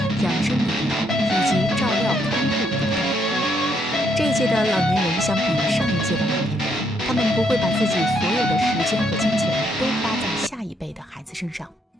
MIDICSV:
0, 0, Header, 1, 4, 480
1, 0, Start_track
1, 0, Tempo, 405680
1, 821, Time_signature, 4, 2, 24, 8
1, 12383, End_track
2, 0, Start_track
2, 0, Title_t, "Lead electric guitar"
2, 0, Program_c, 0, 29
2, 1296, Note_on_c, 0, 76, 94
2, 1521, Note_off_c, 0, 76, 0
2, 1537, Note_on_c, 0, 78, 101
2, 1761, Note_off_c, 0, 78, 0
2, 1783, Note_on_c, 0, 76, 101
2, 2028, Note_off_c, 0, 76, 0
2, 2038, Note_on_c, 0, 73, 94
2, 2262, Note_off_c, 0, 73, 0
2, 2266, Note_on_c, 0, 76, 97
2, 2486, Note_off_c, 0, 76, 0
2, 2490, Note_on_c, 0, 74, 83
2, 2742, Note_off_c, 0, 74, 0
2, 2760, Note_on_c, 0, 73, 73
2, 4382, Note_off_c, 0, 73, 0
2, 4661, Note_on_c, 0, 76, 86
2, 5377, Note_off_c, 0, 76, 0
2, 5391, Note_on_c, 0, 76, 89
2, 5633, Note_off_c, 0, 76, 0
2, 5643, Note_on_c, 0, 78, 97
2, 5856, Note_off_c, 0, 78, 0
2, 5891, Note_on_c, 0, 80, 100
2, 6123, Note_off_c, 0, 80, 0
2, 6129, Note_on_c, 0, 76, 95
2, 6609, Note_off_c, 0, 76, 0
2, 6622, Note_on_c, 0, 76, 81
2, 6827, Note_off_c, 0, 76, 0
2, 6866, Note_on_c, 0, 73, 83
2, 7069, Note_off_c, 0, 73, 0
2, 7103, Note_on_c, 0, 73, 75
2, 7531, Note_off_c, 0, 73, 0
2, 8491, Note_on_c, 0, 76, 81
2, 9163, Note_off_c, 0, 76, 0
2, 9177, Note_on_c, 0, 76, 88
2, 9428, Note_on_c, 0, 78, 102
2, 9448, Note_off_c, 0, 76, 0
2, 9655, Note_off_c, 0, 78, 0
2, 9660, Note_on_c, 0, 80, 99
2, 9898, Note_off_c, 0, 80, 0
2, 9903, Note_on_c, 0, 78, 97
2, 10406, Note_on_c, 0, 76, 89
2, 10418, Note_off_c, 0, 78, 0
2, 10644, Note_off_c, 0, 76, 0
2, 10649, Note_on_c, 0, 73, 82
2, 10879, Note_off_c, 0, 73, 0
2, 10884, Note_on_c, 0, 76, 74
2, 11339, Note_off_c, 0, 76, 0
2, 12383, End_track
3, 0, Start_track
3, 0, Title_t, "Distorted electric guitar"
3, 0, Program_c, 1, 30
3, 115, Note_on_c, 1, 37, 64
3, 117, Note_on_c, 1, 44, 78
3, 212, Note_off_c, 1, 37, 0
3, 217, Note_off_c, 1, 44, 0
3, 226, Note_on_c, 1, 37, 71
3, 232, Note_on_c, 1, 44, 72
3, 335, Note_off_c, 1, 37, 0
3, 340, Note_on_c, 1, 47, 81
3, 346, Note_off_c, 1, 44, 0
3, 351, Note_on_c, 1, 54, 92
3, 453, Note_off_c, 1, 47, 0
3, 457, Note_off_c, 1, 54, 0
3, 458, Note_on_c, 1, 37, 60
3, 462, Note_on_c, 1, 44, 73
3, 573, Note_off_c, 1, 44, 0
3, 579, Note_off_c, 1, 37, 0
3, 588, Note_on_c, 1, 44, 71
3, 595, Note_on_c, 1, 37, 65
3, 686, Note_off_c, 1, 37, 0
3, 692, Note_off_c, 1, 44, 0
3, 700, Note_on_c, 1, 37, 66
3, 707, Note_on_c, 1, 44, 75
3, 794, Note_off_c, 1, 37, 0
3, 795, Note_off_c, 1, 44, 0
3, 808, Note_on_c, 1, 37, 102
3, 809, Note_on_c, 1, 44, 117
3, 927, Note_off_c, 1, 37, 0
3, 927, Note_off_c, 1, 44, 0
3, 944, Note_on_c, 1, 37, 64
3, 953, Note_on_c, 1, 44, 70
3, 1055, Note_off_c, 1, 37, 0
3, 1060, Note_on_c, 1, 38, 88
3, 1064, Note_off_c, 1, 44, 0
3, 1068, Note_on_c, 1, 45, 93
3, 1173, Note_off_c, 1, 38, 0
3, 1177, Note_off_c, 1, 45, 0
3, 1301, Note_on_c, 1, 37, 72
3, 1308, Note_on_c, 1, 44, 80
3, 1397, Note_off_c, 1, 37, 0
3, 1408, Note_off_c, 1, 44, 0
3, 1411, Note_on_c, 1, 37, 64
3, 1422, Note_on_c, 1, 44, 67
3, 1521, Note_off_c, 1, 37, 0
3, 1523, Note_off_c, 1, 44, 0
3, 1535, Note_on_c, 1, 37, 99
3, 1538, Note_on_c, 1, 44, 99
3, 1638, Note_off_c, 1, 37, 0
3, 1643, Note_on_c, 1, 42, 81
3, 1647, Note_off_c, 1, 44, 0
3, 1652, Note_on_c, 1, 49, 103
3, 1764, Note_off_c, 1, 42, 0
3, 1764, Note_off_c, 1, 49, 0
3, 1768, Note_on_c, 1, 44, 69
3, 1772, Note_on_c, 1, 37, 65
3, 1966, Note_off_c, 1, 44, 0
3, 1968, Note_off_c, 1, 37, 0
3, 1996, Note_on_c, 1, 37, 63
3, 2003, Note_on_c, 1, 44, 72
3, 2098, Note_off_c, 1, 37, 0
3, 2102, Note_off_c, 1, 44, 0
3, 2112, Note_on_c, 1, 37, 64
3, 2116, Note_on_c, 1, 44, 63
3, 2216, Note_off_c, 1, 37, 0
3, 2221, Note_on_c, 1, 47, 85
3, 2224, Note_off_c, 1, 44, 0
3, 2229, Note_on_c, 1, 54, 102
3, 2347, Note_off_c, 1, 47, 0
3, 2352, Note_on_c, 1, 37, 60
3, 2354, Note_off_c, 1, 54, 0
3, 2358, Note_on_c, 1, 44, 72
3, 2457, Note_off_c, 1, 37, 0
3, 2464, Note_off_c, 1, 44, 0
3, 2471, Note_on_c, 1, 37, 64
3, 2478, Note_on_c, 1, 44, 69
3, 2581, Note_off_c, 1, 44, 0
3, 2585, Note_off_c, 1, 37, 0
3, 2595, Note_on_c, 1, 44, 68
3, 2599, Note_on_c, 1, 37, 64
3, 2716, Note_off_c, 1, 37, 0
3, 2716, Note_off_c, 1, 44, 0
3, 2730, Note_on_c, 1, 37, 95
3, 2730, Note_on_c, 1, 44, 117
3, 2824, Note_off_c, 1, 37, 0
3, 2827, Note_off_c, 1, 44, 0
3, 2838, Note_on_c, 1, 37, 64
3, 2842, Note_on_c, 1, 44, 67
3, 2957, Note_off_c, 1, 37, 0
3, 2962, Note_on_c, 1, 38, 93
3, 2963, Note_off_c, 1, 44, 0
3, 2967, Note_on_c, 1, 45, 98
3, 3083, Note_off_c, 1, 38, 0
3, 3086, Note_off_c, 1, 45, 0
3, 3218, Note_on_c, 1, 37, 64
3, 3225, Note_on_c, 1, 44, 74
3, 3322, Note_off_c, 1, 37, 0
3, 3326, Note_off_c, 1, 44, 0
3, 3336, Note_on_c, 1, 37, 65
3, 3340, Note_on_c, 1, 44, 67
3, 3435, Note_off_c, 1, 37, 0
3, 3445, Note_off_c, 1, 44, 0
3, 3449, Note_on_c, 1, 37, 82
3, 3459, Note_on_c, 1, 44, 95
3, 3567, Note_off_c, 1, 37, 0
3, 3572, Note_off_c, 1, 44, 0
3, 3583, Note_on_c, 1, 49, 105
3, 3586, Note_on_c, 1, 42, 81
3, 3694, Note_off_c, 1, 42, 0
3, 3694, Note_off_c, 1, 49, 0
3, 3699, Note_on_c, 1, 45, 98
3, 3706, Note_on_c, 1, 52, 96
3, 3706, Note_on_c, 1, 57, 105
3, 3924, Note_off_c, 1, 45, 0
3, 3928, Note_on_c, 1, 47, 98
3, 3931, Note_off_c, 1, 52, 0
3, 3935, Note_off_c, 1, 57, 0
3, 3936, Note_on_c, 1, 54, 100
3, 4047, Note_off_c, 1, 47, 0
3, 4050, Note_off_c, 1, 54, 0
3, 4059, Note_on_c, 1, 43, 92
3, 4065, Note_on_c, 1, 50, 100
3, 4069, Note_on_c, 1, 55, 98
3, 4404, Note_off_c, 1, 43, 0
3, 4409, Note_on_c, 1, 40, 86
3, 4411, Note_off_c, 1, 50, 0
3, 4416, Note_on_c, 1, 47, 98
3, 4417, Note_off_c, 1, 55, 0
3, 4429, Note_on_c, 1, 52, 98
3, 4645, Note_off_c, 1, 40, 0
3, 4648, Note_off_c, 1, 47, 0
3, 4649, Note_on_c, 1, 37, 96
3, 4652, Note_on_c, 1, 44, 109
3, 4657, Note_off_c, 1, 52, 0
3, 4750, Note_off_c, 1, 37, 0
3, 4755, Note_off_c, 1, 44, 0
3, 4765, Note_on_c, 1, 37, 62
3, 4769, Note_on_c, 1, 44, 69
3, 4964, Note_off_c, 1, 37, 0
3, 4966, Note_off_c, 1, 44, 0
3, 5018, Note_on_c, 1, 37, 66
3, 5024, Note_on_c, 1, 44, 67
3, 5139, Note_off_c, 1, 37, 0
3, 5142, Note_off_c, 1, 44, 0
3, 5151, Note_on_c, 1, 37, 56
3, 5155, Note_on_c, 1, 44, 75
3, 5258, Note_off_c, 1, 37, 0
3, 5265, Note_off_c, 1, 44, 0
3, 5272, Note_on_c, 1, 37, 63
3, 5279, Note_on_c, 1, 44, 65
3, 5370, Note_off_c, 1, 37, 0
3, 5376, Note_off_c, 1, 44, 0
3, 5384, Note_on_c, 1, 37, 61
3, 5390, Note_on_c, 1, 44, 68
3, 5488, Note_off_c, 1, 37, 0
3, 5492, Note_on_c, 1, 40, 84
3, 5495, Note_off_c, 1, 44, 0
3, 5500, Note_on_c, 1, 47, 86
3, 5609, Note_off_c, 1, 40, 0
3, 5613, Note_off_c, 1, 47, 0
3, 5626, Note_on_c, 1, 37, 69
3, 5629, Note_on_c, 1, 44, 70
3, 5815, Note_off_c, 1, 37, 0
3, 5817, Note_off_c, 1, 44, 0
3, 5869, Note_on_c, 1, 38, 93
3, 5872, Note_on_c, 1, 45, 103
3, 5978, Note_off_c, 1, 38, 0
3, 5979, Note_off_c, 1, 45, 0
3, 5996, Note_on_c, 1, 37, 78
3, 6004, Note_on_c, 1, 44, 98
3, 6101, Note_off_c, 1, 37, 0
3, 6105, Note_off_c, 1, 44, 0
3, 6117, Note_on_c, 1, 37, 58
3, 6130, Note_on_c, 1, 44, 68
3, 6301, Note_off_c, 1, 37, 0
3, 6308, Note_off_c, 1, 44, 0
3, 6352, Note_on_c, 1, 40, 89
3, 6362, Note_on_c, 1, 47, 99
3, 6460, Note_off_c, 1, 40, 0
3, 6465, Note_off_c, 1, 47, 0
3, 6482, Note_on_c, 1, 37, 64
3, 6484, Note_on_c, 1, 44, 70
3, 6586, Note_off_c, 1, 37, 0
3, 6588, Note_off_c, 1, 44, 0
3, 6600, Note_on_c, 1, 37, 95
3, 6603, Note_on_c, 1, 44, 107
3, 6704, Note_off_c, 1, 37, 0
3, 6705, Note_off_c, 1, 44, 0
3, 6720, Note_on_c, 1, 37, 62
3, 6722, Note_on_c, 1, 44, 76
3, 6903, Note_off_c, 1, 37, 0
3, 6904, Note_off_c, 1, 44, 0
3, 6959, Note_on_c, 1, 37, 69
3, 6967, Note_on_c, 1, 44, 66
3, 7071, Note_off_c, 1, 37, 0
3, 7075, Note_off_c, 1, 44, 0
3, 7092, Note_on_c, 1, 44, 71
3, 7093, Note_on_c, 1, 37, 69
3, 7193, Note_off_c, 1, 37, 0
3, 7193, Note_off_c, 1, 44, 0
3, 7207, Note_on_c, 1, 37, 60
3, 7207, Note_on_c, 1, 44, 70
3, 7315, Note_off_c, 1, 37, 0
3, 7315, Note_off_c, 1, 44, 0
3, 7327, Note_on_c, 1, 37, 59
3, 7327, Note_on_c, 1, 44, 69
3, 7424, Note_off_c, 1, 37, 0
3, 7429, Note_off_c, 1, 44, 0
3, 7429, Note_on_c, 1, 40, 89
3, 7434, Note_on_c, 1, 47, 92
3, 7538, Note_off_c, 1, 40, 0
3, 7541, Note_off_c, 1, 47, 0
3, 7548, Note_on_c, 1, 37, 68
3, 7551, Note_on_c, 1, 44, 70
3, 7738, Note_off_c, 1, 37, 0
3, 7739, Note_off_c, 1, 44, 0
3, 7804, Note_on_c, 1, 45, 103
3, 7805, Note_on_c, 1, 38, 85
3, 7906, Note_off_c, 1, 45, 0
3, 7907, Note_off_c, 1, 38, 0
3, 7920, Note_on_c, 1, 37, 90
3, 7929, Note_on_c, 1, 44, 93
3, 8018, Note_off_c, 1, 37, 0
3, 8029, Note_off_c, 1, 44, 0
3, 8032, Note_on_c, 1, 37, 56
3, 8045, Note_on_c, 1, 44, 62
3, 8220, Note_off_c, 1, 37, 0
3, 8226, Note_off_c, 1, 44, 0
3, 8274, Note_on_c, 1, 40, 92
3, 8281, Note_on_c, 1, 47, 96
3, 8381, Note_off_c, 1, 40, 0
3, 8385, Note_off_c, 1, 47, 0
3, 8389, Note_on_c, 1, 37, 63
3, 8398, Note_on_c, 1, 44, 75
3, 8501, Note_off_c, 1, 37, 0
3, 8511, Note_off_c, 1, 44, 0
3, 8515, Note_on_c, 1, 37, 95
3, 8524, Note_on_c, 1, 44, 105
3, 8622, Note_off_c, 1, 37, 0
3, 8624, Note_off_c, 1, 44, 0
3, 8636, Note_on_c, 1, 37, 59
3, 8638, Note_on_c, 1, 44, 73
3, 8822, Note_off_c, 1, 37, 0
3, 8823, Note_off_c, 1, 44, 0
3, 8874, Note_on_c, 1, 37, 72
3, 8886, Note_on_c, 1, 44, 72
3, 8989, Note_off_c, 1, 37, 0
3, 8995, Note_off_c, 1, 44, 0
3, 9010, Note_on_c, 1, 37, 66
3, 9023, Note_on_c, 1, 44, 77
3, 9107, Note_off_c, 1, 37, 0
3, 9108, Note_off_c, 1, 44, 0
3, 9122, Note_on_c, 1, 37, 60
3, 9122, Note_on_c, 1, 44, 76
3, 9219, Note_off_c, 1, 37, 0
3, 9225, Note_off_c, 1, 44, 0
3, 9233, Note_on_c, 1, 37, 64
3, 9239, Note_on_c, 1, 44, 65
3, 9346, Note_off_c, 1, 37, 0
3, 9351, Note_on_c, 1, 40, 87
3, 9352, Note_off_c, 1, 44, 0
3, 9358, Note_on_c, 1, 47, 99
3, 9460, Note_off_c, 1, 40, 0
3, 9464, Note_off_c, 1, 47, 0
3, 9476, Note_on_c, 1, 37, 62
3, 9477, Note_on_c, 1, 44, 76
3, 9662, Note_off_c, 1, 37, 0
3, 9663, Note_off_c, 1, 44, 0
3, 9708, Note_on_c, 1, 38, 85
3, 9714, Note_on_c, 1, 45, 110
3, 9819, Note_off_c, 1, 38, 0
3, 9822, Note_off_c, 1, 45, 0
3, 9830, Note_on_c, 1, 37, 90
3, 9832, Note_on_c, 1, 44, 99
3, 9940, Note_off_c, 1, 37, 0
3, 9941, Note_off_c, 1, 44, 0
3, 9961, Note_on_c, 1, 37, 64
3, 9963, Note_on_c, 1, 44, 65
3, 10144, Note_off_c, 1, 37, 0
3, 10145, Note_off_c, 1, 44, 0
3, 10189, Note_on_c, 1, 40, 91
3, 10193, Note_on_c, 1, 47, 105
3, 10299, Note_off_c, 1, 40, 0
3, 10301, Note_off_c, 1, 47, 0
3, 10306, Note_on_c, 1, 37, 66
3, 10313, Note_on_c, 1, 44, 75
3, 10392, Note_off_c, 1, 37, 0
3, 10401, Note_off_c, 1, 44, 0
3, 10406, Note_on_c, 1, 37, 93
3, 10415, Note_on_c, 1, 44, 108
3, 10528, Note_off_c, 1, 37, 0
3, 10532, Note_off_c, 1, 44, 0
3, 10543, Note_on_c, 1, 37, 70
3, 10550, Note_on_c, 1, 44, 69
3, 10735, Note_off_c, 1, 37, 0
3, 10739, Note_off_c, 1, 44, 0
3, 10794, Note_on_c, 1, 37, 70
3, 10806, Note_on_c, 1, 44, 65
3, 10899, Note_off_c, 1, 37, 0
3, 10903, Note_off_c, 1, 44, 0
3, 10913, Note_on_c, 1, 37, 71
3, 10917, Note_on_c, 1, 44, 72
3, 11018, Note_off_c, 1, 37, 0
3, 11021, Note_off_c, 1, 44, 0
3, 11032, Note_on_c, 1, 37, 64
3, 11036, Note_on_c, 1, 44, 76
3, 11141, Note_off_c, 1, 37, 0
3, 11143, Note_off_c, 1, 44, 0
3, 11156, Note_on_c, 1, 37, 61
3, 11157, Note_on_c, 1, 44, 67
3, 11259, Note_off_c, 1, 37, 0
3, 11264, Note_on_c, 1, 40, 76
3, 11265, Note_off_c, 1, 44, 0
3, 11269, Note_on_c, 1, 47, 93
3, 11376, Note_off_c, 1, 40, 0
3, 11378, Note_off_c, 1, 47, 0
3, 11381, Note_on_c, 1, 38, 90
3, 11383, Note_on_c, 1, 45, 103
3, 11495, Note_off_c, 1, 38, 0
3, 11496, Note_off_c, 1, 45, 0
3, 11504, Note_on_c, 1, 37, 96
3, 11508, Note_on_c, 1, 44, 92
3, 11614, Note_off_c, 1, 37, 0
3, 11614, Note_off_c, 1, 44, 0
3, 11618, Note_on_c, 1, 45, 95
3, 11619, Note_on_c, 1, 38, 96
3, 11626, Note_on_c, 1, 50, 102
3, 11853, Note_off_c, 1, 45, 0
3, 11854, Note_off_c, 1, 38, 0
3, 11857, Note_off_c, 1, 50, 0
3, 11860, Note_on_c, 1, 37, 85
3, 11864, Note_on_c, 1, 44, 95
3, 11973, Note_off_c, 1, 37, 0
3, 11976, Note_off_c, 1, 44, 0
3, 11977, Note_on_c, 1, 40, 85
3, 11981, Note_on_c, 1, 47, 100
3, 12090, Note_off_c, 1, 40, 0
3, 12091, Note_off_c, 1, 47, 0
3, 12095, Note_on_c, 1, 37, 93
3, 12096, Note_on_c, 1, 44, 90
3, 12101, Note_on_c, 1, 49, 100
3, 12326, Note_off_c, 1, 37, 0
3, 12332, Note_off_c, 1, 44, 0
3, 12334, Note_off_c, 1, 49, 0
3, 12341, Note_on_c, 1, 37, 89
3, 12383, Note_off_c, 1, 37, 0
3, 12383, End_track
4, 0, Start_track
4, 0, Title_t, "Muted distorted electric guitar strokes"
4, 1191, Note_on_c, 9, 29, 58
4, 1309, Note_off_c, 9, 29, 0
4, 3092, Note_on_c, 9, 29, 59
4, 3210, Note_off_c, 9, 29, 0
4, 12383, End_track
0, 0, End_of_file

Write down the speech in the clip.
养生理疗以及照料看护等等。这一届的老年人相比上一届的老年人，他们不会把自己所有的时间和金钱都花在下一辈的孩子身上，